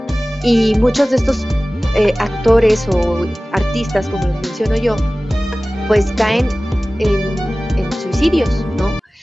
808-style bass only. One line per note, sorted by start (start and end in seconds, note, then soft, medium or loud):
0.09 0.72 G1 loud
0.74 0.95 G1 loud
1.18 1.49 D2 loud
1.50 1.74 G1 loud
1.72 1.82 G2 loud
1.83 2.28 D#1 loud
2.26 2.39 G1 loud
2.37 2.48 D#1 loud
2.48 2.90 D#1 loud
2.92 3.33 D#2 loud
3.57 4.02 G1 loud
4.00 4.13 G2 loud
4.11 4.21 G1 loud
4.22 4.43 G1 loud
4.66 4.97 G1 loud
4.98 5.21 G1 loud
5.20 5.30 F#1 loud
5.31 5.93 C2 loud
5.96 6.30 C2 loud
6.29 6.39 G3 loud
6.39 6.63 C2 loud
6.61 6.71 D#2 loud
6.72 6.95 C2 loud
6.94 7.04 D#2 loud
7.05 7.67 G1 loud
7.70 7.91 G1 loud
8.13 8.45 D2 loud
8.46 8.69 G1 loud
8.68 8.78 G2 loud
8.78 8.99 D#1 loud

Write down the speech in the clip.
Y muchos de estos eh, actores o artistas, como los menciono yo, pues caen en, en suicidios, ¿no?